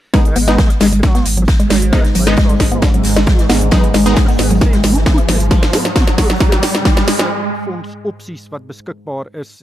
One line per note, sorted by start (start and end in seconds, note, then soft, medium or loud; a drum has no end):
0.14 5.56 G#2 medium
0.14 0.19 G#3 medium
0.14 0.26 G#3 medium
0.14 5.56 G#3 medium
0.14 0.26 B3 medium
0.14 0.26 D#4 loud
0.14 kick loud
0.14 snare soft
0.14 closed hi-hat medium
0.14 riser medium
0.25 closed hi-hat medium
0.36 0.47 G#1 loud
0.36 0.42 B3 loud
0.36 closed hi-hat medium
0.36 open hi-hat loud
0.48 0.58 G#1 medium
0.48 0.59 G#3 loud
0.48 0.59 B3 medium
0.48 0.59 D#4 loud
0.48 snare soft
0.48 closed hi-hat medium
0.58 0.67 F#3 medium
0.58 kick loud
0.58 snare loud
0.58 closed hi-hat medium
0.70 closed hi-hat medium
0.80 0.92 G#1 loud
0.80 0.84 G#3 loud
0.80 snare medium
0.80 closed hi-hat medium
0.80 open hi-hat loud
0.92 1.03 G#1 medium
0.92 0.98 G#3 medium
0.92 closed hi-hat soft
0.92 closed hi-hat medium
1.03 kick loud
1.03 snare medium
1.03 closed hi-hat medium
1.14 1.20 B3 loud
1.14 snare soft
1.14 closed hi-hat medium
1.26 1.37 G#1 medium
1.26 closed hi-hat medium
1.26 open hi-hat loud
1.37 1.48 G#1 medium
1.37 1.45 F#3 medium
1.37 closed hi-hat medium
1.48 kick loud
1.48 snare loud
1.48 closed hi-hat medium
1.60 1.63 G#3 loud
1.60 closed hi-hat medium
1.70 1.81 G#1 medium
1.70 1.76 G#3 medium
1.70 snare medium
1.70 closed hi-hat medium
1.70 open hi-hat loud
1.82 1.92 G#1 medium
1.82 closed hi-hat medium
1.93 2.05 G#3 medium
1.93 2.05 B3 medium
1.93 1.98 B3 loud
1.93 2.05 D#4 loud
1.93 kick loud
1.93 snare medium
1.93 closed hi-hat medium
2.04 snare soft
2.04 closed hi-hat medium
2.15 2.26 G#1 loud
2.15 2.23 F#3 medium
2.15 closed hi-hat medium
2.15 open hi-hat loud
2.27 2.37 G#1 medium
2.27 2.38 G#3 loud
2.27 2.38 B3 medium
2.27 2.38 D#4 loud
2.27 snare medium
2.27 closed hi-hat medium
2.37 2.41 G#3 loud
2.37 kick loud
2.37 snare loud
2.37 closed hi-hat medium
2.49 2.54 G#3 medium
2.49 closed hi-hat medium
2.60 2.71 G#1 loud
2.60 kick medium
2.60 snare medium
2.60 closed hi-hat medium
2.60 open hi-hat loud
2.72 2.82 G#1 medium
2.72 2.77 B3 loud
2.72 closed hi-hat medium
2.82 kick loud
2.82 snare medium
2.82 closed hi-hat medium
2.94 3.02 F#3 medium
2.94 closed hi-hat medium
3.03 3.16 G#1 medium
3.03 snare medium
3.03 closed hi-hat medium
3.03 open hi-hat loud
3.16 3.27 G#1 medium
3.16 3.19 G#3 loud
3.16 snare medium
3.16 snare soft
3.16 closed hi-hat medium
3.27 3.33 G#3 medium
3.27 kick loud
3.27 snare loud
3.27 closed hi-hat medium
3.39 snare medium
3.39 closed hi-hat medium
3.49 3.61 G#1 loud
3.49 3.55 B3 loud
3.49 snare medium
3.49 closed hi-hat medium
3.49 open hi-hat loud
3.61 3.72 G#1 medium
3.61 closed hi-hat medium
3.71 3.80 F#3 medium
3.71 3.84 G#3 loud
3.71 3.84 B3 medium
3.71 3.84 D#4 loud
3.71 kick loud
3.71 snare medium
3.71 closed hi-hat loud
3.71 closed hi-hat medium
3.84 closed hi-hat medium
3.94 4.05 G#1 loud
3.94 3.97 G#3 loud
3.94 snare medium
3.94 closed hi-hat medium
3.94 open hi-hat loud
4.05 4.16 G#1 medium
4.05 4.17 G#3 loud
4.05 4.11 G#3 medium
4.05 4.17 B3 medium
4.05 4.17 D#4 loud
4.05 snare soft
4.05 closed hi-hat medium
4.16 kick loud
4.16 snare loud
4.16 snare medium
4.16 closed hi-hat loud
4.16 closed hi-hat medium
4.28 4.33 B3 loud
4.28 closed hi-hat medium
4.38 4.50 G#1 loud
4.38 snare medium
4.38 closed hi-hat medium
4.38 open hi-hat loud
4.50 4.61 G#1 medium
4.50 4.58 F#3 medium
4.50 closed hi-hat soft
4.50 closed hi-hat medium
4.61 kick loud
4.61 snare medium
4.61 closed hi-hat medium
4.73 4.76 G#3 loud
4.73 snare soft
4.73 closed hi-hat medium
4.83 4.95 G#1 medium
4.83 4.89 G#3 medium
4.83 snare medium
4.83 closed hi-hat medium
4.83 open hi-hat loud
4.96 5.06 G#1 medium
4.96 snare soft
4.96 closed hi-hat medium
5.06 5.12 B3 loud
5.06 kick loud
5.06 snare loud
5.06 snare medium
5.06 closed hi-hat medium
5.18 closed hi-hat medium
5.28 5.40 G#1 loud
5.28 5.37 F#3 medium
5.28 snare medium
5.28 closed hi-hat medium
5.28 open hi-hat loud
5.40 5.51 G#1 medium
5.40 closed hi-hat medium
5.51 kick loud
5.51 snare medium
5.51 closed hi-hat medium
5.62 snare medium
5.62 closed hi-hat medium
5.73 snare loud
5.73 closed hi-hat medium
5.73 open hi-hat loud
5.85 snare medium
5.85 closed hi-hat medium
5.95 kick loud
5.95 snare loud
5.95 closed hi-hat medium
6.08 snare medium
6.08 closed hi-hat medium
6.18 kick medium
6.18 snare loud
6.18 closed hi-hat medium
6.18 open hi-hat loud
6.30 snare medium
6.30 closed hi-hat medium
6.40 kick loud
6.40 snare loud
6.40 closed hi-hat medium
6.52 snare loud
6.52 closed hi-hat medium
6.62 snare medium
6.62 snare loud
6.62 closed hi-hat medium
6.62 open hi-hat loud
6.74 snare soft
6.74 snare medium
6.74 closed hi-hat medium
6.85 kick loud
6.85 snare loud
6.85 closed hi-hat medium
6.97 snare loud
6.97 snare medium
6.97 closed hi-hat medium
7.08 snare loud
7.08 closed hi-hat medium
7.08 open hi-hat loud
7.19 snare loud
7.19 closed hi-hat medium